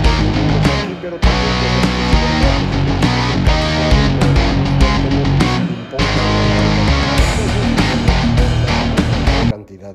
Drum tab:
CC |x---x---x---x---|x---x---x---x---|x---x-----------|x-x-x-x-x-x-x-x-|
SD |----o-------o---|----o-------o---|----o---oo------|----o-------o---|
T1 |----------------|----------------|-----------o----|----------------|
T2 |----------------|----------------|------------o---|----------------|
FT |----------------|----------------|--------------oo|----------------|
BD |o-------o-----o-|o------o--o--o--|o---------------|o-----o-o-----o-|